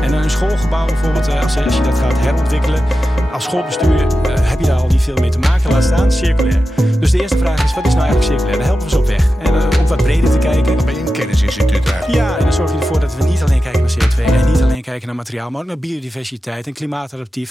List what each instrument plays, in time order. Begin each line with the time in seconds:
Already playing: sub bass G#1, accordion B2 G#3 F#4, grand piano G#3 D#4 F#4 B4
0.08 high bongo, shaker
0.23 shaker
0.35 shaker
0.50 shaker
0.62 low conga, shaker
0.89 cross-stick, shaker
1.03 low bongo, shaker
1.15 grand piano D#5, high bongo, low conga, shaker
1.30 grand piano F#5, shaker
1.42 cross-stick, high bongo, low bongo, shaker
1.57 grand piano D#5, shaker
1.66 sub bass B1, grand piano B2 A3, accordion C#3 A3 D#4, low conga, shaker
1.71 grand piano D#4 C#5
1.84 shaker
1.96 shaker
2.10 cross-stick, low bongo, shaker
2.23 high bongo, shaker
2.37 shaker
2.50 shaker
2.64 cross-stick, shaker
2.76 low conga, shaker
2.91 cross-stick, shaker
3.03 cross-stick, shaker
3.18 cross-stick, low bongo, shaker
3.45 grand piano F#5
3.57 grand piano D#5
3.72 grand piano B4
3.80 log drum bass E2, grand piano D#4 E4, synth pluck F#4 G#4 D#5, kick, impact, shaker
3.85 grand piano F#4 G#4
3.98 shaker
4.10 shaker
4.25 synth pluck F#4 G#4 D#5, cross-stick, shaker
4.37 kick, shaker
4.52 shaker
4.64 log drum bass D#2, synth pluck F#4 G#4 D#5, shaker
4.78 shaker
4.90 kick, shaker
5.17 log drum bass D#2, synth pluck F#4 G#4 D#5, cross-stick, shaker
5.32 shaker
5.44 log drum bass B1, kick, clap, shaker
5.59 shaker
5.68 log drum bass A1, grand piano A3 E4, synth pluck C4 A4 B4, cross-stick, mid tom, open hi-hat, shaker
5.73 grand piano B4 C5
5.86 log drum bass A1, shaker
5.97 log drum bass A1, synth pluck C4 A4 B4, kick, shaker
6.13 shaker
6.25 log drum bass A1, shaker
6.39 synth pluck C4 A4 B4, cross-stick, shaker
6.51 kick, shaker
6.66 shaker
6.78 log drum bass A2, synth pluck C4 A4 B4, shaker
6.93 shaker
7.05 kick, shaker
7.20 cross-stick
7.31 log drum bass A1, synth pluck C4 A4 B4, cross-stick, shaker
7.46 cross-stick, shaker
7.58 grand piano A5, kick, clap, shaker
7.73 grand piano G#5, shaker
7.85 log drum bass B1, synth pluck C4 A4 B4, grand piano F#5, cross-stick, mid tom, open hi-hat, shaker
8.00 grand piano E5, shaker
8.09 log drum bass G#1, grand piano G#3 D#4, synth pluck F#4 G#4 B4, kick, shaker
8.14 grand piano F#4 B4
8.27 shaker
8.39 shaker
8.53 synth pluck F#4 G#4 B4, cross-stick, shaker
8.66 kick, shaker
8.80 shaker
8.92 log drum bass F#1, synth pluck F#4 G#4 B4, shaker
9.07 shaker
9.19 kick, shaker
9.44 log drum bass F#1, grand piano G#3 D#4 F#4 A#4, synth pluck F#4 G#4 B4, cross-stick, shaker
9.55 grand piano B4
9.61 shaker
9.73 log drum bass B1, kick, clap, shaker
9.88 shaker
9.99 log drum bass G#1, synth pluck F#4 G#4 B4, cross-stick, mid tom, open hi-hat, shaker
10.14 log drum bass G#1, shaker
10.23 log drum bass B1, grand piano B2 A3, synth pluck D#4 A4 C#5, kick, shaker
10.28 grand piano D#4 C#5
10.41 shaker
10.53 log drum bass B1, shaker
10.67 synth pluck D#4 A4 C#5, cross-stick, shaker
10.80 kick, shaker
10.94 shaker
11.06 log drum bass B2, synth pluck D#4 A4 C#5, shaker
11.21 cross-stick, shaker
11.33 kick, shaker
11.48 cross-stick, shaker
11.60 log drum bass B1, synth pluck D#4 A4 C#5, cross-stick, shaker
11.75 cross-stick, shaker
11.87 kick, clap, shaker
12.02 grand piano D#5, shaker
12.13 log drum bass C#2, synth pluck D#4 A4 C#5, grand piano C#5, kick, cross-stick, mid tom, open hi-hat, shaker
12.29 grand piano B4, shaker
12.37 log drum bass E2, grand piano D#4 E4, synth pluck F#4 G#4 D#5, kick, shaker
12.42 grand piano F#4 G#4
12.55 shaker
12.68 shaker
12.82 synth pluck F#4 G#4 D#5, cross-stick, shaker
12.94 kick, shaker
13.09 shaker
13.21 log drum bass D#2, synth pluck F#4 G#4 D#5, shaker
13.36 shaker
13.48 kick, shaker
13.74 log drum bass D#2, synth pluck F#4 G#4 D#5, cross-stick, shaker
13.89 shaker
14.01 log drum bass B1, kick, clap, shaker
14.16 shaker
14.25 log drum bass A1, grand piano A3 E4, synth pluck C4 A4 B4, cross-stick, mid tom, open hi-hat, shaker
14.30 grand piano B4 C5
14.43 log drum bass A1, shaker
14.55 log drum bass A1, synth pluck C4 A4 B4, kick, shaker
14.70 shaker